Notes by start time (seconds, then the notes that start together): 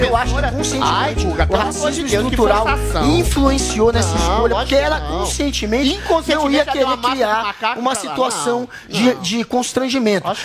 Already playing: B3 D#4 F#4
0.01 kick, cross-stick, closed hi-hat
0.15 B2
0.24 A1 B3 D#4 F#4, closed hi-hat
0.37 cross-stick, closed hi-hat
0.48 G#1, closed hi-hat
0.59 B3 D#4 G#4
0.71 cross-stick, closed hi-hat
0.82 G#1 B3 D#4 F#4, closed hi-hat
0.95 closed hi-hat
1.07 cross-stick
1.16 D#2 B3 D#4 G#4, closed hi-hat
1.30 closed hi-hat
1.39 D#2, closed hi-hat
1.53 D#2, cross-stick
1.62 A#3 D#4 G4, closed hi-hat
1.74 A#3 D#4 G4, closed hi-hat
1.87 cross-stick, closed hi-hat
1.99 D#3
2.09 A1 A#3 D#4 A#4, closed hi-hat
2.21 closed hi-hat
2.32 G#1, closed hi-hat
2.44 B3 D#4 G#4
2.55 cross-stick, closed hi-hat
2.67 G#1 B3 D#4 G#4, closed hi-hat
2.77 closed hi-hat
2.90 cross-stick
3.01 A#1 B3 D#4 G#4, closed hi-hat
3.13 closed hi-hat
3.24 B1, closed hi-hat
3.36 B1, cross-stick
3.46 B3 D#4 F#4, closed hi-hat
3.59 B3 D#4 F#4, closed hi-hat
3.69 cross-stick, closed hi-hat
3.84 B2
3.93 F#2 B3 D#4 G#4, closed hi-hat
4.05 cross-stick, closed hi-hat
4.14 B1 B3 D#4, snare, crash
4.18 F#4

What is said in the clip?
Eu acho inconscientemente Ai, Guga, o racismo de estrutural influenciou nessa Não, escolha, porque que ela não. conscientemente não ia querer uma criar uma situação Não, de, de constrangimento.